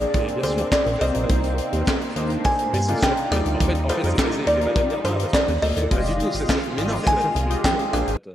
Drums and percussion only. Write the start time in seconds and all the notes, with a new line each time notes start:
0.00 closed hi-hat
0.14 kick, closed hi-hat
0.28 closed hi-hat
0.43 closed hi-hat
0.58 closed hi-hat
0.72 kick, snare, clap
0.86 closed hi-hat
1.01 closed hi-hat
1.14 closed hi-hat
1.29 kick, closed hi-hat
1.44 closed hi-hat
1.58 closed hi-hat
1.73 closed hi-hat
1.87 kick, snare, clap
2.01 closed hi-hat
2.16 closed hi-hat
2.30 closed hi-hat
2.44 kick, closed hi-hat
2.59 closed hi-hat
2.74 closed hi-hat
2.88 closed hi-hat
3.03 kick, snare, clap
3.17 closed hi-hat
3.32 closed hi-hat
3.46 closed hi-hat
3.60 kick, closed hi-hat
3.75 closed hi-hat
3.89 closed hi-hat
4.04 closed hi-hat
4.18 kick, snare, clap
4.32 closed hi-hat
4.47 closed hi-hat
4.61 closed hi-hat
4.76 kick, closed hi-hat
4.90 closed hi-hat
5.05 closed hi-hat
5.20 closed hi-hat
5.33 kick, snare, clap
5.48 closed hi-hat
5.63 open hi-hat
5.77 closed hi-hat
5.91 kick, closed hi-hat
6.06 closed hi-hat
6.20 closed hi-hat
6.35 closed hi-hat
6.49 kick, snare, clap
6.63 closed hi-hat
6.78 closed hi-hat
6.92 closed hi-hat
7.06 kick, closed hi-hat
7.21 closed hi-hat
7.36 closed hi-hat
7.50 closed hi-hat
7.64 kick, snare, clap
7.79 closed hi-hat
7.94 closed hi-hat
8.07 closed hi-hat